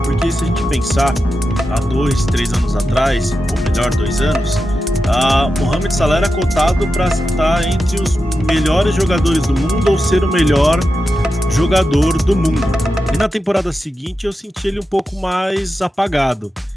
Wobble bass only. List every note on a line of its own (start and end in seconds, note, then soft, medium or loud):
0.00 0.72 A#1 loud
0.90 2.04 A#1 loud
2.02 2.27 F1 medium
2.28 3.48 F1 loud
3.49 3.65 D#1 medium
3.66 4.34 F1 loud
4.35 4.77 G#1 loud
4.87 5.03 F1 loud
5.04 6.24 F1 loud
6.42 7.56 F1 loud
7.54 7.64 D#1 medium
7.63 7.79 C2 loud
7.80 9.00 A#1 loud
9.01 9.17 G#1 medium
9.18 9.86 A#1 loud
9.87 10.29 C#2 medium
10.38 10.54 A#1 loud
10.56 11.75 A#1 loud
11.94 13.07 A#1 loud
13.06 13.24 F1 medium